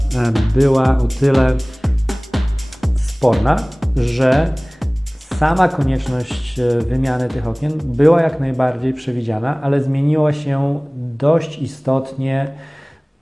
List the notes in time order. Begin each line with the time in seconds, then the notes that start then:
0.00 open hi-hat, shaker
0.11 open hi-hat, shaker
0.25 closed hi-hat, shaker
0.35 kick, snare, closed hi-hat, shaker
0.50 closed hi-hat, shaker
0.60 open hi-hat, shaker
0.75 closed hi-hat, shaker
0.85 kick, closed hi-hat, shaker
0.99 closed hi-hat, shaker
1.10 open hi-hat, shaker
1.24 closed hi-hat, shaker
1.34 kick, snare, closed hi-hat, shaker
1.49 closed hi-hat, shaker
1.59 open hi-hat, shaker
1.73 closed hi-hat, shaker
1.84 kick, closed hi-hat, shaker
1.98 closed hi-hat, shaker
2.09 cross-stick, snare, open hi-hat, shaker
2.23 closed hi-hat, shaker
2.34 kick, snare, open hi-hat, shaker
2.48 closed hi-hat, shaker
2.59 open hi-hat, shaker
2.73 closed hi-hat, shaker
2.83 kick, closed hi-hat, shaker
2.98 closed hi-hat, shaker
3.08 open hi-hat, shaker
3.23 closed hi-hat, shaker
3.33 kick, snare, closed hi-hat, shaker
3.47 closed hi-hat, shaker
3.58 open hi-hat, shaker
3.72 closed hi-hat, shaker
3.82 kick, closed hi-hat, shaker
3.97 open hi-hat, shaker
4.07 open hi-hat, shaker
4.21 closed hi-hat, shaker
4.32 kick, snare, closed hi-hat, shaker
4.46 closed hi-hat, shaker
4.57 open hi-hat, shaker
4.71 closed hi-hat, shaker
4.82 kick, closed hi-hat, shaker
4.96 closed hi-hat, shaker
5.07 open hi-hat, shaker
5.21 closed hi-hat, shaker
5.31 kick, snare, closed hi-hat, shaker
5.46 closed hi-hat, shaker
5.57 open hi-hat, shaker
5.70 closed hi-hat, shaker
5.81 kick, closed hi-hat, shaker
5.95 closed hi-hat, shaker
6.06 cross-stick, snare, open hi-hat, shaker
6.20 closed hi-hat, shaker
6.31 kick, snare, open hi-hat, shaker
6.45 closed hi-hat, shaker
6.56 open hi-hat, shaker
6.70 closed hi-hat, shaker
6.80 kick, closed hi-hat, shaker
6.95 closed hi-hat, shaker
7.05 open hi-hat, shaker
7.20 closed hi-hat, shaker
7.30 kick, snare, closed hi-hat, shaker
7.44 closed hi-hat, shaker
7.55 open hi-hat, shaker
7.69 closed hi-hat, shaker
7.79 kick, closed hi-hat, shaker
7.94 open hi-hat, shaker
8.05 open hi-hat, shaker
8.18 closed hi-hat, shaker
8.29 kick, snare, closed hi-hat, shaker
8.43 closed hi-hat, shaker
8.54 open hi-hat, shaker
8.68 closed hi-hat, shaker
8.78 kick, closed hi-hat, shaker
8.93 cross-stick, closed hi-hat, shaker
9.04 open hi-hat, shaker
9.17 closed hi-hat, shaker
9.28 kick, snare, closed hi-hat, shaker
9.42 closed hi-hat, shaker
9.53 open hi-hat, shaker
9.67 closed hi-hat, shaker
9.77 kick, closed hi-hat, shaker
9.92 closed hi-hat, shaker
10.02 cross-stick, snare, open hi-hat, shaker
10.16 closed hi-hat, shaker
10.27 kick, snare, open hi-hat, shaker
10.41 closed hi-hat, shaker
10.52 open hi-hat, shaker
10.66 closed hi-hat, shaker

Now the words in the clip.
e, była o tyle sporna, że sama konieczność e, wymiany tych okien była jak najbardziej przewidziana, ale zmieniła się dość istotnie